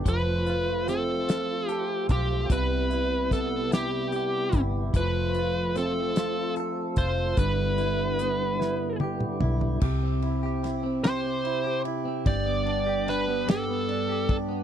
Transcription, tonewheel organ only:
\new Staff \with { instrumentName = "Tonewheel organ" } { \time 6/8 \key c \major \tempo 4. = 49 <f a f'>2. | <g b e'>2. | <f a f'>2. | <d g b e'>2. |
r2. | r2. | }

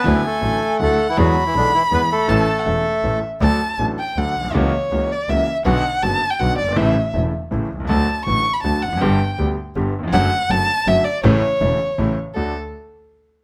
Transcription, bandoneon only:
\new Staff \with { instrumentName = "Bandoneon" } { \time 3/4 \key a \major \tempo 4 = 161 <b b'>8 <a a'>4. <a a'>8. <e e'>16 | <fis fis'>8. <e e'>16 <d d'>8 <e e'>8 <b b'>8 <a a'>8~ | <a a'>2~ <a a'>8 r8 | \key d \major r2. |
r2. | r2. | r2. | r2. |
r2. | r2. | r2. | r2. | }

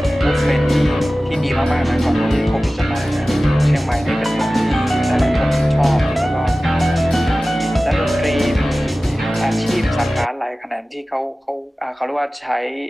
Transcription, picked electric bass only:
\new Staff \with { instrumentName = "Picked electric bass" } { \clef bass \time 4/4 \key b \minor \tempo 4 = 94 b,,,16 d,,4 b,,,16 b,,,8 b,,,16 e,,4 a,,8. | r16 b,,,4 d,,8 b,,,16 b,,,16 a,,4 b,,,8.~ | b,,,16 d,,4 b,,,16 b,,,8 b,,,16 e,,4 a,,8. | r16 b,,,4 d,,8 b,,,16 b,,,16 a,,4 b,,,8. | }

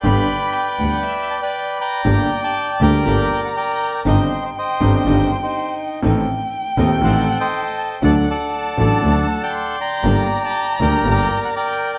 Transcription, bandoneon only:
\new Staff \with { instrumentName = "Bandoneon" } { \time 4/4 \key g \major \tempo 4 = 120 << { g''2~ g''8 a''16 g''8. bes''8~ | \key g \minor bes''8. a''8. g''4~ g''16 fis''16 g''8. g''16 | ees''8. c''16 g''8. ees''8. c''16 c''8. r8 | r4. ees''16 g''16 fis''8. g''8. a''8 |
a''8 fis''4 d''4 a''16 g''8. bes''8~ | bes''8. a''8. g''4~ g''16 fis''16 g''8. g''16 | } \\ { <b' d''>2~ <b' d''>8. <b' d''>8. <d'' g''>8~ | <d'' g''>8. d''8. <bes' d''>4. <bes' d''>4 | c''4 <c'' ees''>8. c''4 ees'4~ ees'16 | r2 <a' c''>8. <c'' ees''>4~ <c'' ees''>16 |
<d'' fis''>8 <a' d''>4 <a' fis''>4~ <a' fis''>16 d''8. <d'' g''>8~ | <d'' g''>8. d''8. <bes' d''>4. <bes' d''>4 | } >> }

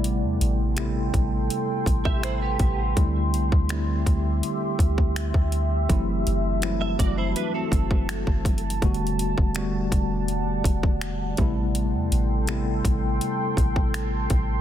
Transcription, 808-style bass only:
\new Staff \with { instrumentName = "808-style bass" } { \clef bass \time 4/4 \key a \dorian \tempo 4 = 82 a,,16 e,16 a,,4 a,,8 r8 a,,4 a,,8 | d,8 c,16 d,8. d,8 r8 d,8. d,8. | fis,,8 fis,,4 fis,,8 r8 fis,,8. fis,,8. | e,,8. e,,8. e,,4 e,,4 a,,8~ |
a,,16 e,16 a,,4 a,,8 r8 a,,4 a,,8 | }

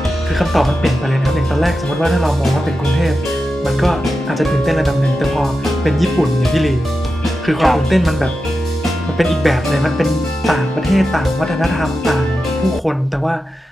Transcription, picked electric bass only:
\new Staff \with { instrumentName = "Picked electric bass" } { \clef bass \time 4/4 \key ees \lydian \tempo 4 = 75 ees,8 ees,8. r16 ees,8. r16 ees,8 f,8 ees,8 | des,8 des,8. r16 des,8. r16 des,8 ees,8 des,8 | ees,8 ees,8. r16 ees,4 ees,8 f,8 ees,8 | d,8 d,8. r16 d,8. r16 d,8 ees,8 d,8 | }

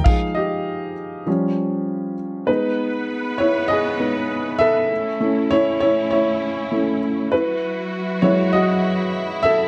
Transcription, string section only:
\new Staff \with { instrumentName = "String section" } { \time 4/4 \key f \dorian \tempo 4 = 99 r1 | \key gis \phrygian <b b'>1 | <a cis' e'>1 | <fis e' fis'>1 | }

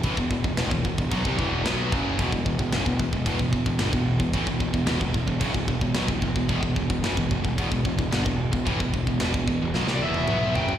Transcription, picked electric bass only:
\new Staff \with { instrumentName = "Picked electric bass" } { \clef bass \time 4/4 \key e \minor \tempo 4 = 111 a,,16 e,,16 e,,16 e,,16 e,,16 e,,16 e,,16 e,,16 b,,16 c,16 e,,8 b,,8 fis,,8 | e,,16 e,,16 e,,16 e,,16 fis,,16 e,,16 e,,16 e,,16 e,,16 e,,16 e,,16 e,,16 g,,16 e,,8 e,,16 | a,,16 e,,16 e,,16 e,,16 e,,16 e,,16 e,,16 e,,16 fis,,16 e,,16 e,,16 e,,16 b,,16 e,,16 e,,16 e,,16 | e,,16 e,,16 e,,16 e,,16 fis,,16 e,,16 e,,16 e,,16 e,,16 e,,16 e,,16 e,,16 g,,16 e,,8 e,,16 |
a,,16 e,,16 e,,16 e,,16 e,,16 e,,16 e,,16 e,,16 b,,16 c,16 e,,8 b,,8 fis,,8 | }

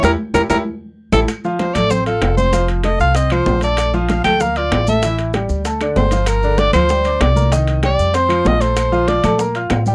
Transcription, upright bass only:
\new Staff \with { instrumentName = "Upright bass" } { \clef bass \time 4/4 \key a \phrygian \tempo 4 = 192 e,8 r8 e,8 e,8 r4. a,,8 | \key f \major r4. a,,4. f,,4~ | f,,4. c,4. bes,,4~ | bes,,4. d,4. a,,4~ |
a,,4. d,4. g,,4~ | g,,4. d,4. c,4~ | c,4. f,4. bes,,4~ | bes,,4. bes,4. a,4 | }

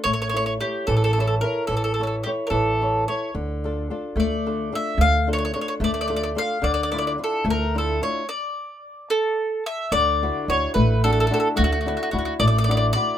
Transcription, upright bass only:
\new Staff \with { instrumentName = "Upright bass" } { \clef bass \time 6/8 \key d \minor \tempo 4. = 73 a,,4. a,,4. | a,,4. a,,4. | d,4. d,4. | d,4. d,4. |
d,4. d,4. | r2. | \key d \major d,4 d,8 a,,4. | d,4 d,8 a,,4. | }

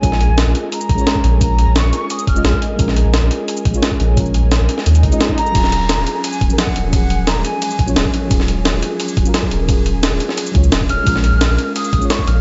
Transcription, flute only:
\new Staff \with { instrumentName = "Flute" } { \time 4/4 \key ees \minor \tempo 4 = 174 aes''4. r8 bes''2 | bes''4 des'''4 ees'''8 f'''4 r8 | r1 | r2. r8 bes''8~ |
bes''2 aes''4 ges''4 | ges''4 bes''8 aes''2 r8 | r1 | r2. r8 f'''8~ |
f'''2 ees'''4 des'''8 f'''8 | }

